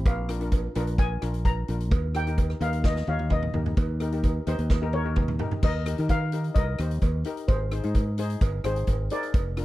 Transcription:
0.05 A#1 F5, kick, closed hi-hat, cowbell
0.29 D4 F4 A#4, cross-stick, closed hi-hat
0.41 D4 F4 A#4, closed hi-hat
0.52 kick, closed hi-hat, cowbell
0.75 A#1 D4 F4 A#4, closed hi-hat, cowbell
0.87 closed hi-hat
0.98 G#5, kick, closed hi-hat, cowbell
1.22 A#1 D4 F4 A#4, cross-stick, closed hi-hat
1.34 closed hi-hat
1.45 A#5, kick, closed hi-hat, cowbell
1.68 A#1 D4 F4 A#4, closed hi-hat
1.80 closed hi-hat
1.91 D#2, kick, closed hi-hat, cowbell
2.15 D#4 G4 A#4 G5, cross-stick, closed hi-hat
2.27 D#4 G4 A#4, closed hi-hat
2.38 kick, closed hi-hat, cowbell
2.50 cross-stick
2.60 D#2 D#4 G4 A#4 F5, closed hi-hat, cowbell
2.73 closed hi-hat
2.84 D#5, kick, snare, cowbell
2.96 snare
3.07 D#2 D#4 G4 C#5 F5, high tom
3.19 high tom
3.30 D#5, kick, mid tom, cowbell
3.43 mid tom
3.54 D#2 D#4 G4 A#4, floor tom
3.66 floor tom
3.77 D#2, kick, closed hi-hat, cowbell
4.00 D#4 G4 A#4, cross-stick, closed hi-hat
4.12 D#4 G4 A#4, closed hi-hat
4.24 kick, closed hi-hat, cowbell
4.47 D#2 D#4 G4 C5, closed hi-hat, cowbell
4.59 D#2, closed hi-hat
4.70 kick, snare, cowbell
4.82 D#4 G4 A#4
4.93 A#4 C#5, high tom
5.04 D#4 G4 A#4
5.16 kick, mid tom, cowbell
5.28 mid tom
5.39 D#4 G4 A#4, floor tom
5.51 floor tom
5.63 D#2 A#4 D#5, kick, crash, cowbell
5.86 D#4 G4 A#4, cross-stick, closed hi-hat
5.98 D#3 D#4 G4 A#4, closed hi-hat
6.09 A#4 F5, kick, closed hi-hat, cowbell
6.32 D#4 G4 A#4, closed hi-hat
6.44 closed hi-hat
6.55 C2 A#4 D#5, kick, closed hi-hat, cowbell
6.79 D#2 D#4 G4 C5, cross-stick, closed hi-hat
6.91 closed hi-hat
7.01 D#2, kick, closed hi-hat, cowbell
7.25 D#4 G4 A#4, closed hi-hat
7.37 closed hi-hat
7.48 G#1 G#4 C5, kick, closed hi-hat, cowbell
7.72 D#4 G#4 C5, cross-stick, closed hi-hat
7.83 G#2 D#4 G#4 C5, closed hi-hat
7.95 kick, closed hi-hat, cowbell
8.18 D#4 G#4 C5, closed hi-hat
8.30 closed hi-hat
8.41 G1, kick, closed hi-hat, cowbell
8.64 G#1 D#4 G#4 C5, cross-stick, closed hi-hat
8.76 closed hi-hat
8.87 G#1, kick, closed hi-hat, cowbell
9.10 D#4 G#4 A#4 C5 D5, closed hi-hat
9.23 closed hi-hat
9.34 F1, kick, closed hi-hat, cowbell
9.57 D4 F4 A#4, cross-stick, closed hi-hat

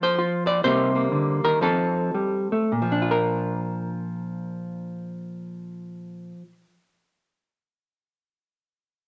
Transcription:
Already playing: F3 F4
0.03 C5
0.18 F4
0.47 D5
0.64 C3 G3 A#3 D#4 C5
0.95 A#3
1.12 D3
1.44 D#3 A#4
1.61 F3 C4 D#4 A4
2.15 G3
2.52 A3
2.72 A#2
2.82 F3
2.92 D4
3.02 F4
3.11 A#4

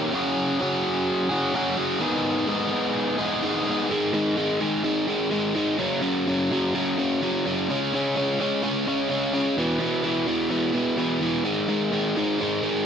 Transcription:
Already playing: D#3 A#3 C#4 G4
0.13 C#3 F#3 C#4 F#4 G#4
0.60 F#3 C#4 F#4 G#4
1.29 C#4 F#4 G#4
1.54 C#3 F#3 C#4 F#4 G#4
1.77 C#4 F#4 G#4
2.01 G#2 D#3 G#3 B3 D#4 G#4
2.48 G#3 B3 D#4 G#4
3.18 G#3 B3 D#4 G#4
3.42 G#2 D#3 G#3 B3 D#4 G#4
3.66 G#3 B3 D#4 G#4
3.90 G#2 D#3 G#3
4.13 G#2 D#3 G#3
4.37 G#2 D#3 G#3
4.60 G#2 D#3 G#3
4.84 G#2 D#3 G#3
5.07 G#2 D#3 G#3
5.31 G#2 D#3 G#3
5.54 G#2 D#3 G#3
5.78 F#2 C#3 F#3
6.01 F#2 C#3 F#3
6.27 F#2 C#3 F#3
6.51 F#2 C#3 F#3
6.75 F#2 C#3 F#3
6.99 F#2 C#3 F#3
7.22 F#2 C#3 F#3
7.46 F#2 C#3 F#3
7.69 C#3 G#3 C#4
7.93 C#3 G#3 C#4
8.16 C#3 G#3 C#4
8.40 C#3 G#3 C#4
8.62 C#3 G#3 C#4
8.87 C#3 G#3 C#4
9.09 C#3 G#3 C#4
9.33 C#3 G#3 C#4
9.57 E2 B2 E3
9.79 E2 B2 E3
10.03 E2 B2 E3
10.26 E2 B2 E3
10.50 E2 B2 E3
10.73 E2 B2 E3
10.97 E2 B2 E3
11.21 E2 B2 E3
11.44 G#2 D#3 G#3
11.68 G#2 D#3 G#3
11.92 G#2 D#3 G#3
12.17 G#2 D#3 G#3
12.39 G#2 D#3 G#3
12.62 G#2 D#3 G#3

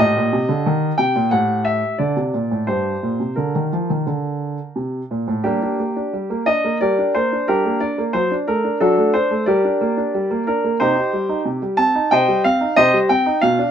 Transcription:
0.00 A2 G4 D#5
0.17 A#2
0.33 C3
0.49 D3
0.66 D#3
0.98 C3 G5
1.16 A#2
1.31 A2 G4 F#5
1.65 E5
1.98 D3 D5
2.17 C3
2.34 A#2
2.51 A2
2.67 G2 G4 C5
3.03 A#2
3.20 C3
3.36 D3 A#4
3.55 D#3
3.73 F3
3.90 D#3
4.06 D3
4.76 C3
5.11 A#2
5.28 A2
5.44 G3 A#3 D4 G4
5.63 D4
5.80 A#3
5.96 D4
6.13 G3
6.30 A#3
6.46 D4 D#5
6.64 A#3
6.81 G3 G4 A#4 D5
6.98 D4
7.15 A#3 C5
7.32 D4
7.48 G3 D4 G4 A#4
7.65 A#3
7.80 D4 D5
7.98 A#3
8.13 F#3 C5
8.31 D4
8.48 A3 A#4
8.64 D4
8.80 F#3 D4 F#4 A4
8.97 A3
9.14 D4 C5
9.31 A3
9.46 G3 G4 A#4 D5
9.65 D4
9.81 A#3
9.97 D4
10.14 G3
10.31 A#3
10.47 D4 A#4
10.64 A#3
10.80 C3 D#4 G4 C5
10.97 D#4
11.13 G3
11.29 D#4
11.45 C3
11.62 G3
11.77 C4 A5
11.95 D#4
12.11 C3 C5 D#5 G5
12.28 G3
12.44 C4 F5
12.61 D#4
12.76 C3 G4 C5 D#5
12.93 G3
13.09 C4 G5
13.26 D#4
13.41 B2 F5
13.59 D4

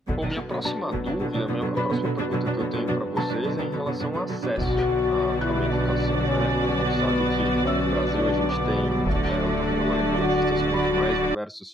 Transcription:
0.08 B2 D3 F#3 D4 F#4 B4, taiko
0.22 B2 F#3 D4
0.36 B2 D3 B3
0.51 B2 D3 F#3
0.64 B2 F#3 D4 A5
0.92 B2 D3 F#3, taiko
1.07 B2 F#3 D4
1.20 B2 D3 F#3
1.34 B2 F#3 D4
1.49 B2 D3 B3
1.62 B2 D3 F#3
1.76 B2 F#3 D4 B4 B5
1.91 B2 D3 B3
2.04 B2 D3 F#3
2.18 B2 F#3 D4
2.32 B2 D3 F#3
2.46 B2 F#3 D4
2.60 B2 D3 B3
2.74 B2 D3 F#3
2.88 B2 F#3 D4
3.16 B2 D3 F#3 A5
3.31 B2 F#3 D4
3.45 B2 D3 F#3
3.59 B2 F#3 D4
3.73 B2 D3 B3
3.86 B2 D3 F#3
4.01 B2 F#3 D4
4.15 B2 D3 B3
4.29 B2 D3 F#3
4.43 B2 F#3 D4
4.57 B1 B2 D3 F#3 F#4 B4 D5, taiko
5.41 E4 F#6
5.70 D4
6.27 C#4
6.83 B3
7.66 C#4 E5 E6
7.95 D4
8.49 B3 D6
9.05 D1 D3 F#3 A3 D4 F#4 A4 D5, taiko
10.18 F#4
10.74 B5
11.31 D4

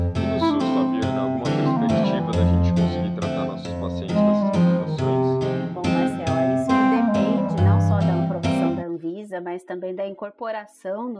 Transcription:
0.15 C3 F3 A3 C4
0.41 E4
0.51 D4
0.60 C3 F3 A3 C4
1.02 C3
1.45 D3 E3 G3 C4
1.65 C4
1.77 A#3
1.89 D3 E3 G3 A3 C4
2.04 G3
2.19 E3
2.33 F2 F3
2.76 D3 F3 A3 C4
3.22 D3 F3 A3 C4
3.65 F2
4.08 D#3 F3 G#3 C4
4.13 G#3
4.42 G3
4.53 D#3 F3 G#3 C4
4.85 D#3
4.98 C3
5.41 D#3 F3 G#3 C4
5.84 D#3 F3 G#3 C4
6.27 C3
6.69 E3 G3 A#3 C4
6.97 A#3
7.08 G#3
7.14 E3 G3 A#3 C4
7.37 G3
7.50 E3
7.58 G2
8.00 E3 G3 A#3 C4
8.43 E3 G3 A#3 C4

